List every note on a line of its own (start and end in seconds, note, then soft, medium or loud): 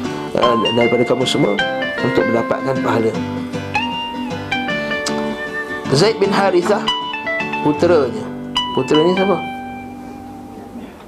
0.04 0.27 D3 loud
0.04 0.27 A3 medium
0.04 0.27 D4 medium
0.04 0.27 F#4 loud
0.04 0.26 A4 loud
0.27 0.43 F#4 medium
0.27 0.43 A4 medium
0.43 0.66 D3 medium
0.43 0.66 A3 medium
0.43 0.66 D4 medium
0.43 0.66 F#4 medium
0.43 0.65 A4 loud
0.43 0.65 C6 loud
0.65 0.81 D4 soft
0.65 0.82 F#4 medium
0.65 0.82 A4 medium
0.65 0.81 A#5 medium
0.81 1.04 A3 medium
0.81 1.05 D4 medium
0.81 1.04 F#4 medium
0.81 1.03 A4 medium
0.81 1.56 F5 loud
1.04 1.20 D4 soft
1.04 1.21 F#4 soft
1.04 1.20 A4 medium
1.21 1.43 D3 medium
1.21 1.43 A3 medium
1.21 1.44 D4 medium
1.21 1.43 F#4 medium
1.21 1.42 A4 medium
1.43 1.59 D4 medium
1.43 1.60 F#4 medium
1.43 1.59 A4 medium
1.59 1.82 C3 medium
1.59 1.82 G3 medium
1.59 1.82 C4 loud
1.59 1.82 E4 medium
1.59 1.81 C5 loud
1.59 1.81 G5 loud
1.82 1.98 C4 soft
1.82 1.98 E4 medium
1.82 1.98 C5 medium
1.82 1.97 D5 loud
1.98 2.21 C3 medium
1.98 2.21 G3 medium
1.98 2.21 C4 medium
1.98 2.21 E4 medium
1.98 2.20 A#4 medium
1.98 2.20 C5 medium
2.21 2.35 C4 soft
2.21 2.36 E4 soft
2.21 2.96 C5 medium
2.21 2.37 C5 medium
2.36 2.59 G3 medium
2.36 2.59 C4 medium
2.36 2.59 E4 medium
2.36 2.58 C5 medium
2.59 2.75 C4 soft
2.59 2.75 E4 soft
2.59 2.75 C5 medium
2.75 2.98 C3 loud
2.75 2.98 G3 loud
2.75 2.98 C4 medium
2.75 2.98 E4 medium
2.75 2.97 C5 loud
2.98 3.14 C4 soft
2.98 3.15 E4 medium
2.98 3.14 C5 medium
3.14 3.37 G2 loud
3.14 3.37 D3 loud
3.14 3.37 G3 loud
3.14 3.36 B3 loud
3.14 3.36 D4 loud
3.14 3.35 B4 loud
3.36 3.52 G3 soft
3.36 3.52 B3 medium
3.36 3.53 D4 medium
3.36 3.52 B4 medium
3.53 3.75 G2 medium
3.53 3.76 D3 medium
3.53 3.76 G3 loud
3.53 3.76 B3 medium
3.53 3.75 D4 loud
3.53 3.74 B4 loud
3.75 3.90 G3 soft
3.75 3.91 B3 soft
3.75 3.92 D4 medium
3.75 3.91 B4 medium
3.75 4.28 A#5 loud
3.91 4.14 G3 medium
3.91 4.14 B3 medium
3.91 4.13 D4 medium
3.91 4.13 B4 medium
4.14 4.29 G3 soft
4.14 4.29 B3 soft
4.14 4.30 D4 medium
4.14 4.30 B4 medium
4.28 4.53 G2 loud
4.28 4.53 D3 loud
4.28 4.53 G3 medium
4.28 4.53 B3 loud
4.28 4.52 D4 medium
4.28 4.51 B4 loud
4.28 4.50 G#5 loud
4.52 4.69 G3 soft
4.52 4.69 B3 soft
4.52 4.69 D4 soft
4.52 4.69 B4 medium
4.52 4.68 G5 medium
4.68 4.92 D3 medium
4.68 4.92 A3 medium
4.68 4.92 D4 loud
4.68 4.92 F#4 medium
4.68 4.91 A4 medium
4.68 4.90 D5 loud
4.91 5.07 D4 soft
4.91 5.07 F#4 soft
4.91 5.08 A4 medium
4.91 6.04 D5 loud
5.08 5.30 D3 medium
5.08 5.30 A3 medium
5.08 5.31 D4 medium
5.08 5.30 F#4 medium
5.08 5.29 A4 medium
5.30 5.46 D4 soft
5.30 5.46 F#4 medium
5.30 5.46 A4 medium
5.46 5.69 A3 medium
5.46 5.69 D4 medium
5.46 5.68 F#4 medium
5.46 5.67 A4 medium
5.69 5.84 D4 soft
5.69 5.84 F#4 medium
5.69 5.84 A4 medium
5.84 6.07 D3 medium
5.84 6.07 A3 medium
5.84 6.08 D4 medium
5.84 6.07 F#4 medium
5.84 6.06 A4 loud
6.07 6.23 D4 soft
6.07 6.23 F#4 medium
6.07 6.23 A4 medium
6.23 6.46 D3 medium
6.23 6.46 A3 medium
6.23 6.47 D4 loud
6.23 6.46 F#4 medium
6.23 6.45 A4 loud
6.46 6.61 D4 medium
6.46 6.61 F#4 medium
6.46 6.62 A4 medium
6.62 6.85 D3 medium
6.62 6.85 A3 loud
6.62 6.85 D4 medium
6.62 6.84 F#4 medium
6.62 6.83 A4 medium
6.85 7.00 D4 soft
6.85 7.01 F#4 soft
6.85 7.01 A4 medium
6.85 7.13 B5 loud
7.01 7.24 A3 medium
7.01 7.24 D4 medium
7.01 7.23 F#4 medium
7.01 7.22 A4 medium
7.13 7.26 A5 medium
7.23 7.39 D4 soft
7.23 7.39 F#4 soft
7.23 7.40 A4 medium
7.23 7.39 E5 medium
7.39 7.62 D3 medium
7.39 7.63 A3 medium
7.39 7.63 D4 medium
7.39 7.62 F#4 medium
7.39 7.61 A4 medium
7.39 7.52 A5 medium
7.53 7.78 A5 loud
7.62 7.79 D4 soft
7.62 7.79 F#4 soft
7.62 7.78 A4 medium
7.74 10.84 G2 medium
7.78 10.84 D3 medium
7.78 10.84 G3 medium
7.84 10.84 B3 medium
7.84 10.84 D4 medium
7.90 10.84 B4 medium
8.57 8.79 B5 loud
8.79 8.94 A5 medium
8.94 9.17 B5 medium
9.17 10.84 G5 loud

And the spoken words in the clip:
uh, daripada kamu semua untuk mendapatkan pahala. Zaid bin Harithah puteranya. Puteranya siapa?